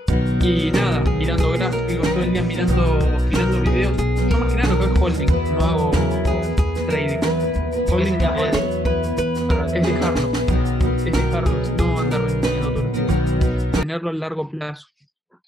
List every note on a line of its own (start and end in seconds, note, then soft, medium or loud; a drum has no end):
0.08 0.69 B1 loud
0.08 0.41 B2 medium
0.08 0.41 D#3 medium
0.08 0.39 F#3 medium
0.08 0.40 B3 medium
0.08 0.40 D#4 medium
0.08 0.41 A#4 medium
0.08 kick loud
0.08 shaker medium
0.26 shaker soft
0.41 0.72 F#3 medium
0.41 0.73 B3 medium
0.41 0.73 D#4 medium
0.41 0.73 A#4 medium
0.41 kick medium
0.41 shaker medium
0.59 shaker soft
0.73 1.34 B1 medium
0.73 1.06 B2 medium
0.73 1.06 D#3 medium
0.73 1.05 F#3 medium
0.73 1.06 B3 medium
0.73 1.06 D#4 medium
0.73 1.06 A#4 medium
0.73 1.07 A#4 medium
0.73 snare medium
0.73 shaker medium
0.92 shaker soft
1.06 1.24 F#3 medium
1.06 1.23 B3 medium
1.06 1.23 D#4 medium
1.06 1.37 G#4 medium
1.06 1.22 A#4 medium
1.06 kick medium
1.23 1.57 F#3 soft
1.23 1.56 B3 soft
1.23 1.55 D#4 medium
1.23 1.55 A#4 medium
1.23 shaker medium
1.38 2.32 B1 medium
1.38 1.72 G#4 loud
1.38 kick medium
1.38 shaker medium
1.55 1.69 F#3 soft
1.55 1.69 B3 medium
1.55 1.70 D#4 medium
1.55 1.71 A#4 medium
1.55 shaker soft
1.70 2.02 F#3 medium
1.70 2.01 B3 medium
1.70 2.02 D#4 medium
1.70 2.02 A#4 medium
1.70 2.05 A#4 loud
1.70 shaker soft
1.89 shaker medium
2.02 2.21 B2 medium
2.02 2.21 D#3 medium
2.02 2.21 F#3 medium
2.02 2.21 B3 medium
2.02 2.20 D#4 medium
2.02 2.21 A#4 medium
2.02 2.51 B4 loud
2.02 snare loud
2.02 shaker medium
2.21 2.54 F#3 soft
2.21 2.54 B3 soft
2.21 2.54 D#4 medium
2.21 shaker soft
2.35 2.66 A#1 medium
2.35 shaker soft
2.53 2.68 F#3 soft
2.53 2.68 B3 soft
2.53 2.68 D#4 medium
2.53 2.69 A#4 medium
2.53 shaker medium
2.67 3.29 B1 loud
2.67 3.01 B2 medium
2.67 3.01 D#3 medium
2.67 3.00 F#3 medium
2.67 3.01 B3 medium
2.67 3.01 D#4 medium
2.67 3.02 A#4 medium
2.67 shaker medium
2.85 shaker soft
3.01 3.33 F#3 medium
3.01 3.34 B3 medium
3.01 3.34 D#4 medium
3.01 3.35 A#4 medium
3.01 kick medium
3.01 shaker soft
3.19 shaker soft
3.33 3.94 B1 loud
3.33 3.66 B2 medium
3.33 3.66 D#3 medium
3.33 3.66 F#3 medium
3.33 3.67 B3 medium
3.33 3.67 D#4 medium
3.33 3.66 A#4 medium
3.33 3.67 A#4 medium
3.33 snare loud
3.33 shaker medium
3.52 shaker medium
3.66 3.85 F#3 medium
3.66 3.85 B3 medium
3.66 3.84 D#4 medium
3.66 3.97 G#4 medium
3.66 3.84 A#4 medium
3.66 kick medium
3.83 4.18 B3 soft
3.83 4.17 D#4 soft
3.83 4.17 A#4 medium
3.83 shaker soft
3.88 4.18 F#3 soft
3.98 4.92 B1 loud
3.98 4.30 G#4 loud
3.98 shaker medium
4.16 4.31 F#3 soft
4.16 4.32 B3 medium
4.16 4.32 D#4 soft
4.16 4.32 A#4 medium
4.16 snare soft
4.16 shaker soft
4.31 4.64 F#3 medium
4.31 4.64 B3 medium
4.31 4.65 D#4 medium
4.31 4.62 A#4 loud
4.31 4.65 A#4 medium
4.31 kick medium
4.49 shaker medium
4.63 4.82 B2 medium
4.63 4.82 D#3 medium
4.63 4.82 F#3 medium
4.63 4.82 B3 medium
4.63 4.82 D#4 medium
4.63 5.10 A#4 medium
4.63 4.82 A#4 medium
4.63 snare loud
4.63 shaker medium
4.81 5.15 F#3 soft
4.81 5.15 B3 soft
4.81 5.13 D#4 soft
4.81 5.13 A#4 medium
4.81 shaker medium
4.95 5.26 D#2 medium
4.95 kick loud
4.95 shaker soft
5.14 5.28 F#3 medium
5.14 5.29 B3 soft
5.14 5.29 D#4 soft
5.14 5.28 A#4 medium
5.14 shaker medium
5.27 5.89 E2 loud
5.27 5.61 E3 medium
5.27 5.60 F#3 medium
5.27 5.61 B3 medium
5.27 5.62 E4 medium
5.27 5.62 B4 loud
5.27 kick loud
5.27 shaker medium
5.45 shaker soft
5.60 5.94 F#3 medium
5.60 5.94 B3 medium
5.60 5.94 E4 medium
5.60 5.95 B4 medium
5.60 kick medium
5.60 shaker medium
5.78 shaker soft
5.93 6.54 E2 loud
5.93 6.27 E3 medium
5.93 6.25 F#3 medium
5.93 6.26 B3 medium
5.93 6.26 E4 medium
5.93 6.27 A#4 medium
5.93 snare loud
5.93 shaker medium
6.11 shaker soft
6.25 6.44 F#3 medium
6.25 6.44 B3 medium
6.25 6.44 E4 medium
6.25 6.58 G#4 medium
6.25 6.42 B4 medium
6.25 kick medium
6.25 shaker soft
6.43 6.76 B3 soft
6.43 6.76 E4 soft
6.43 6.75 B4 soft
6.43 shaker soft
6.57 7.52 E2 medium
6.57 6.90 G#4 loud
6.57 kick loud
6.57 shaker medium
6.75 6.90 B3 soft
6.75 6.90 E4 medium
6.75 6.91 B4 medium
6.75 snare soft
6.75 shaker soft
6.90 7.22 F#3 medium
6.90 7.23 B3 medium
6.90 7.23 E4 medium
6.90 7.21 A#4 medium
6.90 shaker medium
7.08 shaker medium
7.22 7.41 E3 medium
7.22 7.41 F#3 medium
7.22 7.41 B3 medium
7.22 7.41 E4 medium
7.22 7.70 B4 medium
7.22 7.40 B4 medium
7.22 snare loud
7.22 shaker medium
7.40 7.74 B3 soft
7.40 7.73 E4 soft
7.40 7.72 B4 medium
7.40 shaker soft
7.54 7.86 D#2 medium
7.54 shaker soft
7.72 7.87 B3 soft
7.72 7.88 E4 medium
7.72 7.88 B4 medium
7.72 shaker medium
7.87 8.49 E2 medium
7.87 8.21 E3 medium
7.87 8.19 F#3 medium
7.87 8.20 B3 medium
7.87 8.21 E4 medium
7.87 8.21 B4 medium
7.87 shaker medium
8.05 shaker soft
8.20 8.52 F#3 medium
8.20 8.52 B3 medium
8.20 8.53 E4 medium
8.20 8.53 B4 medium
8.20 kick medium
8.20 shaker soft
8.38 shaker soft
8.53 9.14 E2 loud
8.53 8.86 E3 medium
8.53 8.83 F#3 medium
8.53 8.84 B3 medium
8.53 8.85 E4 medium
8.53 8.86 B4 medium
8.53 8.85 C#5 medium
8.53 snare loud
8.53 shaker medium
8.71 shaker soft
8.85 9.03 F#3 medium
8.85 9.04 B3 medium
8.85 9.03 E4 medium
8.85 9.16 B4 medium
8.85 9.03 B4 medium
8.85 kick medium
9.03 9.37 B3 soft
9.03 9.36 E4 soft
9.03 9.35 B4 soft
9.03 shaker soft
9.17 10.12 E2 medium
9.17 9.50 B4 loud
9.17 shaker medium
9.35 9.50 B3 soft
9.35 9.51 E4 medium
9.35 9.51 B4 medium
9.35 snare soft
9.35 shaker soft
9.50 9.83 F#3 medium
9.50 9.83 B3 medium
9.50 9.84 E4 medium
9.50 9.60 A#4 medium
9.50 kick loud
9.68 shaker medium
9.83 10.01 E3 medium
9.83 10.02 F#3 medium
9.83 10.02 B3 medium
9.83 10.01 E4 medium
9.83 10.31 G#4 medium
9.83 10.00 B4 medium
9.83 snare medium
10.01 10.35 B3 soft
10.01 10.34 E4 soft
10.01 10.33 B4 soft
10.01 snare medium
10.15 10.45 A#1 medium
10.15 snare medium
10.33 10.49 B3 soft
10.33 10.49 E4 soft
10.33 10.49 B4 medium
10.33 snare medium
10.48 11.09 B1 medium
10.48 10.81 B2 medium
10.48 10.81 D#3 medium
10.48 10.80 F#3 medium
10.48 10.81 B3 medium
10.48 10.82 D#4 medium
10.48 10.82 A#4 medium
10.48 kick loud
10.48 shaker medium
10.66 shaker soft
10.81 11.14 F#3 medium
10.81 11.14 B3 medium
10.81 11.14 D#4 medium
10.81 11.15 A#4 medium
10.81 kick medium
10.81 shaker soft
10.98 shaker soft
11.13 11.74 B1 medium
11.13 11.47 B2 medium
11.13 11.47 D#3 medium
11.13 11.47 F#3 medium
11.13 11.47 B3 medium
11.13 11.47 D#4 medium
11.13 11.46 A#4 medium
11.13 11.47 A#4 medium
11.13 snare loud
11.13 shaker medium
11.31 shaker soft
11.46 11.65 F#3 medium
11.46 11.65 B3 medium
11.46 11.64 D#4 medium
11.46 11.77 G#4 medium
11.46 11.63 A#4 medium
11.46 kick medium
11.46 shaker soft
11.64 11.98 F#3 soft
11.64 11.97 B3 soft
11.64 11.97 D#4 soft
11.64 11.95 A#4 soft
11.64 shaker soft
11.78 12.72 B1 medium
11.78 12.11 G#4 loud
11.78 kick medium
11.78 shaker medium
11.96 12.09 F#3 medium
11.96 12.10 B3 soft
11.96 12.11 D#4 medium
11.96 12.11 A#4 medium
11.96 snare soft
11.96 shaker medium
12.10 12.42 F#3 medium
12.10 12.42 B3 medium
12.10 12.42 D#4 medium
12.10 12.44 A#4 medium
12.10 12.42 A#4 medium
12.10 shaker soft
12.29 shaker medium
12.42 12.61 B2 medium
12.42 12.61 D#3 medium
12.42 12.61 F#3 medium
12.42 12.60 B3 medium
12.42 12.60 D#4 medium
12.42 12.61 A#4 medium
12.42 12.91 B4 medium
12.42 snare loud
12.42 shaker medium
12.61 12.94 F#3 soft
12.61 12.93 B3 soft
12.61 12.93 D#4 soft
12.61 shaker soft
12.76 13.06 A#1 medium
12.76 shaker soft
12.93 13.07 F#3 soft
12.93 13.07 B3 medium
12.93 13.08 D#4 medium
12.93 13.08 A#4 medium
12.93 shaker medium
13.07 13.70 B1 loud
13.07 13.41 B2 medium
13.07 13.41 D#3 loud
13.07 13.39 F#3 medium
13.07 13.40 B3 medium
13.07 13.40 D#4 medium
13.07 13.41 A#4 medium
13.07 shaker medium
13.27 shaker medium
13.41 13.72 F#3 medium
13.41 13.72 B3 medium
13.41 13.73 D#4 medium
13.41 13.72 A#4 medium
13.41 kick medium
13.41 shaker soft
13.59 shaker soft
13.72 13.83 B1 medium
13.72 13.83 B2 medium
13.72 13.83 D#3 medium
13.72 13.83 F#3 medium
13.72 13.83 B3 medium
13.72 13.83 D#4 medium
13.72 13.83 A#4 medium
13.72 snare loud
13.72 shaker medium
13.76 13.83 A#4 medium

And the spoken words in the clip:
Y nada, mirando gráficos, todo el día mirando, mirando videos. Yo más que nada lo que hago es holding, no hago trading. ¿Y qué Holding es- holding? Para es dejarlo, es es dejarlos, no andar vendiendo todos los días. Tenerlo a largo plazo.